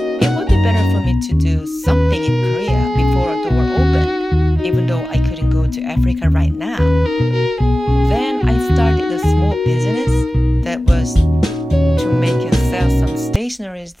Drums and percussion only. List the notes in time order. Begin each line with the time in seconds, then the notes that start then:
0.21 snare, closed hi-hat
0.49 kick, closed hi-hat
0.77 snare, closed hi-hat
10.88 kick, closed hi-hat
11.16 kick, closed hi-hat
11.43 snare, closed hi-hat
11.70 closed hi-hat
11.98 closed hi-hat
12.26 snare, closed hi-hat
12.52 snare, closed hi-hat
12.80 closed hi-hat
13.07 closed hi-hat